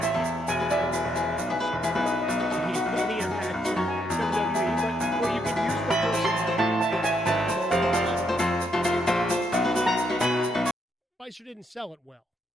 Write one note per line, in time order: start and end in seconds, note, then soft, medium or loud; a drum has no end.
0.00 0.13 A1 medium
0.00 0.09 E4 medium
0.00 0.09 A4 medium
0.00 0.10 C5 medium
0.00 0.49 E5 medium
0.00 shaker medium
0.14 0.46 E2 medium
0.14 0.41 E4 medium
0.14 0.41 A4 medium
0.14 0.41 C5 medium
0.25 shaker medium
0.48 0.80 E1 medium
0.48 0.71 G#5 loud
0.48 shaker medium
0.60 0.66 E4 medium
0.60 0.66 G#4 medium
0.60 0.66 B4 medium
0.70 0.84 E4 medium
0.70 0.84 G#4 medium
0.70 0.84 D5 medium
0.70 2.11 E5 medium
0.70 shaker medium
0.83 1.03 E1 medium
0.93 1.07 E4 medium
0.93 1.07 G#4 medium
0.93 1.07 B4 medium
0.93 shaker medium
1.05 1.36 E1 medium
1.15 1.36 E4 medium
1.15 1.36 G#4 soft
1.15 1.36 B4 medium
1.15 shaker medium
1.38 1.70 B1 medium
1.38 shaker medium
1.50 1.56 E4 medium
1.50 1.57 G#4 medium
1.50 1.57 B4 medium
1.60 1.75 E4 medium
1.60 1.75 G#4 medium
1.60 1.75 B4 medium
1.73 1.94 E1 medium
1.83 1.91 E4 medium
1.83 1.91 G#4 medium
1.83 1.91 B4 medium
1.83 shaker medium
1.95 2.27 B1 medium
1.95 2.22 E4 medium
1.95 2.22 G#4 medium
1.95 2.22 B4 medium
2.06 2.13 D#5 medium
2.06 shaker medium
2.15 2.21 D#5 medium
2.22 2.28 D#5 medium
2.29 2.61 B1 loud
2.29 2.36 D#5 medium
2.29 shaker medium
2.37 2.47 D#4 medium
2.37 2.47 F#4 medium
2.37 2.47 B4 medium
2.37 2.44 D#5 medium
2.45 2.51 D#5 soft
2.50 2.65 D#4 medium
2.50 2.65 F#4 medium
2.50 2.65 A4 medium
2.50 2.59 D#5 medium
2.50 shaker medium
2.60 2.84 B1 medium
2.60 2.67 D#5 medium
2.73 2.88 D#4 medium
2.73 2.88 F#4 medium
2.73 2.88 B4 medium
2.73 2.97 F#5 medium
2.73 shaker medium
2.86 3.17 B1 medium
2.96 3.17 D#4 medium
2.96 3.17 F#4 soft
2.96 3.17 B4 medium
2.96 3.91 F#5 medium
2.96 shaker medium
3.19 3.52 F#2 medium
3.19 shaker medium
3.31 3.38 D#4 medium
3.31 3.38 F#4 medium
3.31 3.38 G#4 medium
3.41 3.56 D#4 medium
3.41 3.56 F#4 medium
3.41 3.56 B4 medium
3.41 shaker medium
3.54 3.75 B1 medium
3.65 3.72 D#4 medium
3.65 3.72 F#4 medium
3.65 3.72 B4 medium
3.65 shaker medium
3.76 4.08 F#2 medium
3.76 4.03 D#4 medium
3.76 4.04 F#4 medium
3.76 4.04 C#5 medium
3.88 4.32 G#5 medium
4.10 4.42 E2 loud
4.10 shaker medium
4.21 4.28 E4 medium
4.21 4.28 G#4 medium
4.21 4.28 B4 medium
4.32 4.46 E4 medium
4.32 4.46 G#4 medium
4.32 4.46 B4 medium
4.32 4.56 G#5 medium
4.32 shaker medium
4.45 4.65 E2 medium
4.54 4.69 E4 medium
4.54 4.69 G#4 medium
4.54 4.69 B4 medium
4.54 4.79 E5 medium
4.54 shaker medium
4.67 4.98 E2 medium
4.77 4.98 E4 medium
4.77 4.98 G#4 soft
4.77 4.98 B4 medium
4.77 5.00 G#5 medium
4.77 shaker medium
5.00 5.22 B1 medium
5.00 5.65 G#5 medium
5.00 shaker medium
5.12 5.19 E4 medium
5.12 5.19 G#4 medium
5.12 5.19 B4 medium
5.22 5.44 D1 medium
5.22 5.37 E4 medium
5.22 5.37 G#4 soft
5.22 5.37 D5 medium
5.22 shaker medium
5.45 5.66 E1 medium
5.45 5.52 E4 medium
5.45 5.53 G#4 medium
5.45 5.53 B4 medium
5.45 shaker medium
5.56 5.84 E4 medium
5.56 5.84 G#4 medium
5.56 5.84 B4 medium
5.68 5.89 G#1 medium
5.68 shaker medium
5.90 6.23 A1 loud
5.90 6.23 E5 medium
5.90 6.26 B5 loud
5.90 shaker medium
6.02 6.09 E4 medium
6.02 6.09 A4 medium
6.02 6.09 C5 medium
6.12 6.34 E4 medium
6.12 6.33 A4 medium
6.12 6.34 C5 medium
6.12 shaker medium
6.24 6.57 A1 medium
6.24 6.57 A5 medium
6.24 6.60 C6 loud
6.24 shaker soft
6.37 shaker medium
6.47 6.54 E4 medium
6.47 6.54 A4 medium
6.47 6.54 C5 medium
6.58 6.80 A2 medium
6.58 6.79 E4 medium
6.58 6.79 A4 medium
6.58 6.79 C5 medium
6.58 6.80 F5 medium
6.58 6.79 A5 loud
6.80 7.03 E5 medium
6.80 7.04 A5 loud
6.80 shaker medium
6.92 7.24 A1 medium
6.92 6.99 E4 medium
6.92 6.99 A4 medium
6.92 6.99 C5 medium
7.03 7.17 E4 medium
7.03 7.18 A4 medium
7.03 7.18 B4 medium
7.03 7.15 E5 medium
7.03 7.14 G#5 loud
7.03 shaker medium
7.25 7.47 G#1 loud
7.25 7.40 E4 medium
7.25 7.40 A4 medium
7.25 7.40 B4 medium
7.25 7.69 E5 medium
7.25 7.73 A5 loud
7.25 shaker medium
7.49 7.69 E4 medium
7.49 7.69 A4 medium
7.49 7.69 C5 medium
7.49 shaker medium
7.61 shaker soft
7.71 8.04 F1 loud
7.71 7.93 C5 medium
7.71 7.92 F5 loud
7.71 shaker medium
7.82 7.90 F4 medium
7.82 7.90 A4 medium
7.82 7.90 C5 medium
7.93 8.14 F4 medium
7.93 8.14 A4 medium
7.93 8.14 C5 medium
7.93 9.26 D5 medium
7.93 9.25 F5 medium
7.93 shaker medium
8.06 8.38 F1 medium
8.06 shaker soft
8.17 shaker medium
8.29 8.35 F4 medium
8.29 8.35 A4 medium
8.29 8.35 C5 medium
8.39 8.61 F2 medium
8.39 8.60 F4 medium
8.39 8.60 A4 medium
8.39 8.60 C5 medium
8.39 shaker loud
8.61 shaker medium
8.73 9.06 F1 medium
8.73 8.80 F4 medium
8.73 8.80 A4 medium
8.73 8.80 C5 medium
8.84 8.99 F4 loud
8.84 8.98 A4 medium
8.84 8.99 C5 loud
8.84 shaker medium
9.07 9.29 A#1 loud
9.07 9.21 F4 loud
9.07 9.21 A4 medium
9.07 9.21 C5 medium
9.07 shaker medium
9.30 9.50 F4 medium
9.30 9.50 A4 medium
9.30 9.50 C5 medium
9.30 shaker loud
9.42 shaker soft
9.52 9.85 B1 loud
9.52 9.85 D#5 medium
9.52 9.86 F#5 medium
9.52 shaker medium
9.65 9.71 D#4 medium
9.65 9.71 F#4 medium
9.65 9.71 B4 medium
9.76 9.96 D#4 medium
9.76 9.96 F#4 medium
9.76 9.96 B4 medium
9.76 shaker loud
9.86 10.18 B1 medium
9.86 10.18 F#5 medium
9.86 10.18 A#5 loud
9.86 shaker soft
9.98 shaker medium
10.09 10.16 D#4 medium
10.09 10.16 F#4 medium
10.09 10.16 B4 medium
10.20 10.42 B2 medium
10.20 10.41 D#4 medium
10.20 10.41 F#4 medium
10.20 10.41 B4 medium
10.20 10.63 G#5 medium
10.20 10.63 B5 loud
10.20 shaker medium
10.44 shaker medium
10.54 10.71 B1 medium
10.54 10.61 D#4 medium
10.54 10.61 F#4 medium
10.54 10.61 B4 medium
10.65 10.71 D#4 medium
10.65 10.71 F#4 medium
10.65 10.71 C#5 medium
10.65 shaker loud